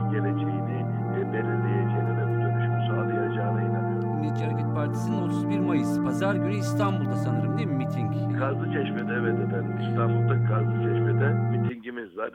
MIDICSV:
0, 0, Header, 1, 2, 480
1, 0, Start_track
1, 0, Tempo, 500000
1, 11225, End_track
2, 0, Start_track
2, 0, Title_t, "Ambient pad"
2, 0, Program_c, 0, 92
2, 0, Note_on_c, 0, 46, 78
2, 28, Note_on_c, 0, 54, 72
2, 28, Note_on_c, 0, 56, 71
2, 29, Note_on_c, 0, 65, 90
2, 1883, Note_off_c, 0, 54, 0
2, 1883, Note_off_c, 0, 56, 0
2, 1902, Note_on_c, 0, 55, 71
2, 1902, Note_on_c, 0, 57, 73
2, 3738, Note_off_c, 0, 65, 0
2, 3757, Note_off_c, 0, 55, 0
2, 3757, Note_off_c, 0, 57, 0
2, 3775, Note_on_c, 0, 53, 72
2, 3776, Note_on_c, 0, 57, 71
2, 3776, Note_on_c, 0, 62, 87
2, 5630, Note_off_c, 0, 53, 0
2, 5630, Note_off_c, 0, 57, 0
2, 5648, Note_on_c, 0, 51, 71
2, 5648, Note_on_c, 0, 55, 72
2, 7483, Note_off_c, 0, 46, 0
2, 7485, Note_off_c, 0, 62, 0
2, 7503, Note_off_c, 0, 51, 0
2, 7503, Note_off_c, 0, 55, 0
2, 7520, Note_on_c, 0, 46, 74
2, 7520, Note_on_c, 0, 54, 74
2, 7520, Note_on_c, 0, 56, 72
2, 7520, Note_on_c, 0, 65, 90
2, 9375, Note_off_c, 0, 54, 0
2, 9375, Note_off_c, 0, 56, 0
2, 9375, Note_off_c, 0, 65, 0
2, 9395, Note_on_c, 0, 55, 72
2, 9395, Note_on_c, 0, 57, 72
2, 9395, Note_on_c, 0, 65, 83
2, 11225, Note_off_c, 0, 46, 0
2, 11225, Note_off_c, 0, 55, 0
2, 11225, Note_off_c, 0, 57, 0
2, 11225, Note_off_c, 0, 65, 0
2, 11225, End_track
0, 0, End_of_file